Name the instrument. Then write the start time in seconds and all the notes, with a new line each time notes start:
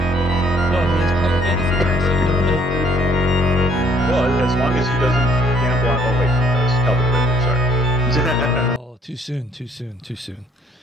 pipe organ
Already playing: F1 F2
0.00 D#5
0.14 B4
0.28 F3 B5
0.42 D#5
0.56 F5
0.71 D#5
0.85 B4
0.99 G#5
1.13 D#5
1.27 B4
1.41 F#1 F#2 A#5
1.56 D#5
1.71 F5
1.85 D#5
1.99 A#4
2.12 A#5
2.27 D#5
2.42 A#4
2.55 F#1 F#2 A#5
2.70 D#4 D#5
2.84 F5
2.98 D#5
3.13 A#4
3.27 A#5
3.41 D#5
3.55 A#4
3.69 B1 B2 G#5
3.83 D#5
3.98 F5
4.12 D#5
4.27 G#4
4.41 B5
4.55 D#5
4.70 G#4
4.83 B1 B2 G#5
4.98 D#4 D#5
5.12 F5
5.26 D#5
5.41 G#4
5.54 B5
5.68 D#5
5.83 G#4
5.97 B1 B2 A5
6.11 D#5
6.26 F5
6.40 D#5
6.54 A4
6.69 A5
6.83 D#5
6.97 A4
7.11 B3 A5
7.25 D#5
7.39 F5
7.54 D#5
7.68 A4
7.83 A5
7.98 D#5
8.12 A4
8.26 A#1 A#2 A#5
8.40 D#5
8.55 F5
8.69 D#5